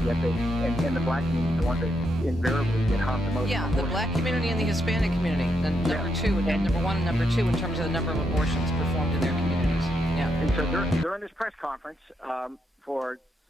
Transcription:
Already playing: fingered electric bass E1, distorted electric guitar E2
0.35 fingered electric bass A#1, distorted electric guitar A#2, open hi-hat
0.76 fingered electric bass E1, distorted electric guitar E2, snare, open hi-hat
1.21 open hi-hat
1.62 fingered electric bass E1, distorted electric guitar E2, kick, open hi-hat
2.04 fingered electric bass E1, distorted electric guitar E2, open hi-hat
2.46 fingered electric bass A1, distorted electric guitar A2, snare, open hi-hat
2.88 fingered electric bass G1, distorted electric guitar G2, kick, open hi-hat
3.31 open hi-hat
3.73 fingered electric bass F1, distorted electric guitar F2, kick, open hi-hat
4.14 fingered electric bass E1, distorted electric guitar E2, snare, open hi-hat
4.57 open hi-hat
4.99 fingered electric bass F1, distorted electric guitar F2, kick, open hi-hat
5.42 open hi-hat
5.84 fingered electric bass E1, distorted electric guitar E2, snare, open hi-hat
6.26 fingered electric bass G1, distorted electric guitar G2, kick, open hi-hat
6.69 fingered electric bass E1, distorted electric guitar E2, kick, open hi-hat
7.11 fingered electric bass A#1, distorted electric guitar A#2, open hi-hat
7.52 fingered electric bass E1, distorted electric guitar E2, snare, open hi-hat
7.96 snare
8.15 floor tom
8.37 fingered electric bass E1, distorted electric guitar E2, kick, crash
8.59 snare
9.21 fingered electric bass F1, distorted electric guitar F2, snare, crash
9.64 fingered electric bass E1, distorted electric guitar E2, kick
10.06 crash
10.48 fingered electric bass F1, distorted electric guitar F2, kick
10.91 fingered electric bass E1, distorted electric guitar E2, snare, crash

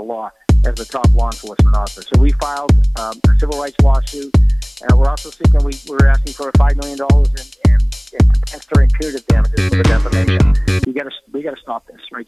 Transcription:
0.49 kick, closed hi-hat
0.64 closed hi-hat
0.77 open hi-hat
0.92 closed hi-hat
1.04 kick, closed hi-hat
1.19 closed hi-hat
1.32 open hi-hat
1.47 closed hi-hat
1.59 kick, closed hi-hat
1.74 closed hi-hat
1.87 open hi-hat
2.02 closed hi-hat
2.14 kick, closed hi-hat
2.29 closed hi-hat
2.42 open hi-hat
2.57 closed hi-hat
2.69 kick, closed hi-hat
2.84 closed hi-hat
2.97 open hi-hat
3.12 closed hi-hat
3.24 kick, closed hi-hat
3.40 closed hi-hat
3.52 open hi-hat
3.67 closed hi-hat
3.79 kick, closed hi-hat
3.95 closed hi-hat
4.07 open hi-hat
4.22 closed hi-hat
4.34 kick, closed hi-hat
4.50 closed hi-hat
4.62 open hi-hat
4.77 closed hi-hat
4.89 kick, closed hi-hat
5.05 closed hi-hat
5.17 open hi-hat
5.32 closed hi-hat
5.45 kick, closed hi-hat
5.60 closed hi-hat
5.72 open hi-hat
5.87 closed hi-hat
6.00 kick, closed hi-hat
6.15 closed hi-hat
6.27 open hi-hat
6.42 closed hi-hat
6.55 kick, closed hi-hat
6.70 closed hi-hat
6.82 open hi-hat
6.97 closed hi-hat
7.10 kick, closed hi-hat
7.25 closed hi-hat
7.37 open hi-hat
7.52 closed hi-hat
7.65 kick, closed hi-hat
7.80 closed hi-hat
7.92 open hi-hat
8.07 closed hi-hat
8.20 kick, closed hi-hat
8.35 closed hi-hat
8.47 open hi-hat
8.62 closed hi-hat
8.75 kick, closed hi-hat
8.90 closed hi-hat
9.02 open hi-hat
9.17 closed hi-hat
9.30 slap bass F#1, kick, closed hi-hat
9.45 closed hi-hat
9.57 slap bass F#2, open hi-hat
9.72 slap bass F#2, closed hi-hat
9.85 slap bass F#1, kick, snare, closed hi-hat
10.00 closed hi-hat
10.12 slap bass F#2, open hi-hat
10.27 slap bass F#2, closed hi-hat
10.40 slap bass F#1, kick, closed hi-hat
10.55 closed hi-hat
10.67 slap bass F#2, open hi-hat

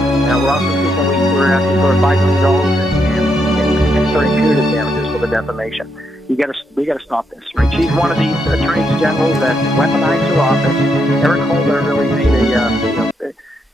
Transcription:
Already playing: cello section C#2, ambient pad G#3 C#4 E4 C#5, viola section C#4 E4, violin section G#5
0.16 synth pluck C#4
0.30 synth pluck C#3, violin section D#6
0.58 cello section F#2, ambient pad F#3 F#4, synth pluck F#3, viola section F#4, violin section C#6
0.74 synth pluck C#4
0.88 synth pluck C#4, violin section A#5
1.03 synth pluck F#3
1.17 synth pluck A#3
1.32 synth pluck F#4
1.47 synth pluck F#3
1.76 synth pluck F#3, violin section A#5
1.91 synth pluck A#3
2.05 synth pluck C#4
2.20 synth pluck F#3
2.49 synth pluck F#4
2.64 synth pluck F#3, violin section F#5
2.92 cello section D2, synth pluck D3, ambient pad D4 A4, viola section D4, violin section D5, taiko
3.07 synth pluck A3
3.21 synth pluck A3
3.36 synth pluck D3
3.51 synth pluck F#3
3.65 synth pluck D4
3.80 synth pluck D3, taiko
4.09 synth pluck D3, violin section A5
4.23 synth pluck F#3
4.38 synth pluck A3
4.53 synth pluck D3
4.82 synth pluck D4
4.97 synth pluck D3
7.58 synth pluck C#3, cello section C#3, viola section G#3 C#4, ambient pad G#3 C#4 E4 C#5, violin section E4 C#5 G#5, taiko
7.73 cello section C#3, viola section G#3, synth pluck C#4
7.88 cello section C#3, synth pluck E3, viola section E3 G#3
8.02 cello section C#3, synth pluck C#3, viola section G#3 C#4
8.16 cello section C#3, viola section G#3, synth pluck G#3, violin section F#5
8.31 cello section C#3, synth pluck E3, viola section E3 G#3
8.45 cello section C#3, synth pluck C#3, viola section G#3 C#4, taiko
8.60 cello section C#3, viola section G#3, synth pluck C#4
8.74 cello section C#3, synth pluck C#3, viola section G#3 C#4, violin section G#5
8.89 cello section C#3, synth pluck E3, viola section G#3
9.03 cello section C#3, viola section E3 G#3, synth pluck G#3
9.17 cello section C#3, synth pluck C#3, viola section G#3 C#4
9.33 cello section C#3, viola section G#3, synth pluck C#4
9.47 cello section C#3, viola section E3 G#3, synth pluck C#4
9.62 cello section C#3, synth pluck C#3, viola section G#3 C#4
9.76 cello section C#3, synth pluck E3, viola section G#3
9.91 cello section C#3, synth pluck C#3, viola section G#3 C#4, violin section E5
10.05 cello section C#3, viola section G#3, synth pluck C#4
10.20 cello section C#3, viola section E3 G#3, synth pluck E3
10.35 cello section C#3, synth pluck C#3, viola section G#3 C#4
10.49 cello section C#3, synth pluck G#3, viola section G#3
10.64 cello section C#3, synth pluck E3, viola section E3 G#3
10.79 cello section C#3, synth pluck C#3, viola section G#3 C#4
10.93 cello section C#3, viola section G#3, synth pluck C#4
11.08 synth pluck C#3, cello section C#3, viola section G#3 C#4, violin section C#5
11.22 cello section C#3, synth pluck E3, viola section G#3
11.37 cello section C#3, viola section E3 G#3, synth pluck G#3
11.52 cello section C#3, synth pluck C#3, viola section G#3 C#4
11.66 cello section C#3, viola section G#3, synth pluck C#4
11.81 cello section C#3, viola section E3 G#3, synth pluck C#4
11.95 cello section C#3, synth pluck C#3, viola section G#3 C#4
12.10 cello section C#3, synth pluck E3, viola section G#3
12.24 cello section A2, viola section A3 C#4, synth pluck A3, ambient pad A3 C#4 E4 C#5, violin section E4 C#5 F#5, taiko
12.39 cello section A2, viola section A3, synth pluck A4
12.54 cello section A2, viola section E3 A3, synth pluck C#4
12.68 cello section A2, synth pluck A3, viola section A3 C#4
12.83 cello section A2, viola section A3, synth pluck E4, violin section E5
12.97 cello section A2, viola section E3 A3, synth pluck C#4

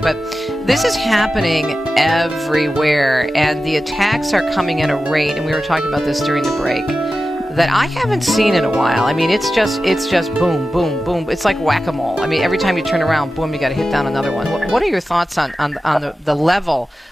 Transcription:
Already playing: steel-string acoustic guitar A3 E4
0.00 steel-string acoustic guitar A2, resonator guitar played with a steel bar A4
0.49 steel-string acoustic guitar C#4
0.70 steel-string acoustic guitar A2 E4, resonator guitar played with a steel bar E5 G5
0.95 resonator guitar played with a steel bar E5 G5
1.17 resonator guitar played with a steel bar E5 G5
1.38 steel-string acoustic guitar A2 C#4, resonator guitar played with a steel bar G4 E5
1.63 resonator guitar played with a steel bar G4 E5
1.85 steel-string acoustic guitar E4, resonator guitar played with a steel bar G4 E5
2.07 steel-string acoustic guitar A2, resonator guitar played with a steel bar E4 C5
2.30 resonator guitar played with a steel bar E4 C5
2.54 resonator guitar played with a steel bar E4 C5, steel-string acoustic guitar E4
2.75 steel-string acoustic guitar D3, resonator guitar played with a steel bar A4
3.23 steel-string acoustic guitar D4
3.43 steel-string acoustic guitar D3 F#4
3.92 resonator guitar played with a steel bar A5
4.12 steel-string acoustic guitar D3 D4
4.38 resonator guitar played with a steel bar E5
4.59 steel-string acoustic guitar F#4, resonator guitar played with a steel bar F#5
4.80 steel-string acoustic guitar D3, resonator guitar played with a steel bar E5
5.06 resonator guitar played with a steel bar C#5
5.26 steel-string acoustic guitar A4, resonator guitar played with a steel bar D5
5.50 steel-string acoustic guitar D3, resonator guitar played with a steel bar C#5
5.77 resonator guitar played with a steel bar A4
5.97 steel-string acoustic guitar D4, resonator guitar played with a steel bar B4
6.19 steel-string acoustic guitar D3 E4, resonator guitar played with a steel bar A4
6.44 resonator guitar played with a steel bar E4, steel-string acoustic guitar F#4
6.66 resonator guitar played with a steel bar F#4
6.88 steel-string acoustic guitar D3 D4, resonator guitar played with a steel bar E4
7.12 resonator guitar played with a steel bar F#4
7.56 steel-string acoustic guitar C#3
8.04 steel-string acoustic guitar B2
8.27 steel-string acoustic guitar A2 A3 C#4 E4, resonator guitar played with a steel bar E4 C#5
8.50 resonator guitar played with a steel bar E4 C#5
8.73 steel-string acoustic guitar C#4, resonator guitar played with a steel bar E4 C#5
8.95 steel-string acoustic guitar A2 E4, resonator guitar played with a steel bar G4 B4
9.20 resonator guitar played with a steel bar G4 B4
9.43 resonator guitar played with a steel bar G4 B4
9.64 steel-string acoustic guitar A2 C#4, resonator guitar played with a steel bar C#4 A4
9.88 resonator guitar played with a steel bar C#4 A4
10.11 resonator guitar played with a steel bar C#4 A4, steel-string acoustic guitar E4
10.33 steel-string acoustic guitar A2, resonator guitar played with a steel bar A4
10.79 steel-string acoustic guitar C#5
11.01 steel-string acoustic guitar A2
11.49 steel-string acoustic guitar C#4
11.70 steel-string acoustic guitar A2 E4
12.17 resonator guitar played with a steel bar G4
12.38 steel-string acoustic guitar A2 C#4, resonator guitar played with a steel bar A4
12.61 resonator guitar played with a steel bar C5
12.85 steel-string acoustic guitar E4, resonator guitar played with a steel bar E5
13.07 steel-string acoustic guitar A2
13.54 steel-string acoustic guitar C#5
13.75 steel-string acoustic guitar E3 G#3 E4 G#4 B4
14.23 steel-string acoustic guitar E4, resonator guitar played with a steel bar D5
14.44 steel-string acoustic guitar E3 G#4, resonator guitar played with a steel bar D5
14.69 resonator guitar played with a steel bar B4

